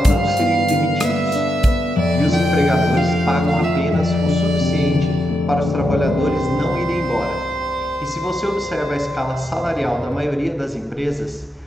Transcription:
<<
  \new Staff \with { instrumentName = "Violin" } { \time 6/8 \key c \major \tempo 4. = 57 f''4. e''4. | d''8 g''4 f''8. f''16 e''8 | d''2 r4 | c''2.~ |
c''2. | }
  \new Staff \with { instrumentName = "Grand piano" } { \clef bass \time 6/8 \key c \major g,8 b8 d8 b8 d'8 b8 | f,8 f8 d8 f8 a8 f8 | f,8 d8 c8 d8 a8 d8 | <c, g, e g c' g'>2.~ |
<c, g, e g c' g'>2. | }
  \new DrumStaff \with { instrumentName = "Drums" } \drummode { \time 6/8 <hh bd>8 hh8 hh8 <hh ss>8 hh8 <hh bd>8 | r4. r4. | r4. r4. | r4. r4. |
r4. r4. | }
>>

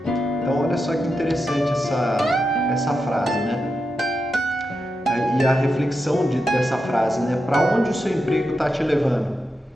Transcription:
<<
  \new Staff \with { instrumentName = "Mandolin" } { \time 12/8 \key d \mixolydian \tempo 4. = 56 r2 d''4 g''4. a''4 g''8 | fis''4 gis''8 a''4 r8 gis''4. fis''4 r8 | }
  \new Staff \with { instrumentName = "Steel-string acoustic guitar" } { \time 12/8 \key d \mixolydian << { <d b d' f'>8 b8 d'8 f'8 d'8 f'8 d'8 b8 d'8 f'8 d'8 f'8 | c'8 fis8 c'8 fis'8 c'8 fis'8 c'8 fis8 c'8 fis'8 c'8 fis'8 | } \\ { g,4 r8 d4 r8 g,4 r8 d4 r8 | d,4 r8 d4 r8 d,4 r8 d4 r8 | } >> }
>>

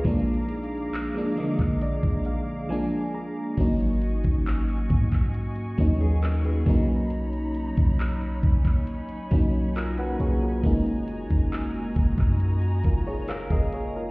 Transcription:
<<
  \new Staff \with { instrumentName = "String section" } { \time 4/4 \key aes \dorian \tempo 4 = 68 << { <aes' f'' d'''>1 | <ges' ees'' des'''>2.~ <ges' ees'' des'''>8 <dis' cis'' b''>8~ | <dis' cis'' b''>1 | <ges' ees'' bes''>1 | } \\ { bes''1 | aes''2.~ aes''8 ais''8~ | ais''4. aes''2~ aes''8~ | aes''1 | } >> }
  \new Staff \with { instrumentName = "Steel-string acoustic guitar" } { \time 4/4 \key aes \dorian r1 | r2 r8. <ces' aes'>16 <des' bes'>16 <ces' aes'>8 r16 | r1 | r2 r8. <f' des''>16 <des' bes'>16 aes'8. | }
  \new Staff \with { instrumentName = "FM electric piano" } { \time 4/4 \key aes \dorian <ees' aes'>16 r4 r16 ees''8 d''8 f''8 aes''8 bes''8 | r1 | r2. <f' ais' ais''>16 <fis' b' fis''>16 <aes' cis''>16 <f' ais'>16~ | <f' ais'>16 r2 r16 <f' bes'>16 <aes' des''>16 <bes' f''>16 <bes' ees''>16 <aes' des''>16 <f' bes'>16 | }
  \new Staff \with { instrumentName = "FM electric piano" } { \time 4/4 \key aes \dorian <f aes bes d'>4 r16 <f aes bes d'>16 <d f aes bes>4. <f aes bes d'>8. r16 | <ges bes des' ees'>4. r4 <ges bes des' ees'>4 <fis ais cis' dis'>8~ | <fis ais cis' dis'>4 r4. <fis ais cis' dis'>4~ <fis ais cis' dis'>16 r16 | <aes bes des' ees'>4. r2 r8 | }
  \new Staff \with { instrumentName = "808-style bass" } { \clef bass \time 4/4 \key aes \dorian bes,,4 r8. bes,,8 bes,,8. r4 | aes,,8. aes,,8. aes,4 ees,4 b,,8~ | b,,8. b,,8. b,,8 r8 b,,4 b,,8 | ges,,8. ges,,8. ges,,16 ges,8. ges,,8. ges,,8. | }
  \new DrumStaff \with { instrumentName = "Drums" } \drummode { \time 4/4 \tuplet 3/2 { <hh bd>16 hh16 hh16 hh16 hh16 hh16 } <hc hh>8 hh16 <hc bd>16 hh16 bd16 hh8 r4 | <cymc hh bd>16 hh16 hh16 <hh bd>16 <hc hh>16 hh16 <hh bd>16 <hc hh bd>16 hh16 hh16 <hh bd>8 <hc hh>16 hh16 <hh bd>8 | hh16 hh16 hh16 <hh bd>16 <hc hh>16 hh16 <hh bd>16 <hc hh bd>16 hh16 hh16 <hh bd>8 <hc hh>16 hh16 hh8 | <hh bd>16 hh16 hh16 <hh bd>16 <hc hh>16 hh16 <hh bd>16 <hc hh bd>16 hh16 hh16 <hh bd>8 <hc hh>16 <hh bd>16 hh8 | }
>>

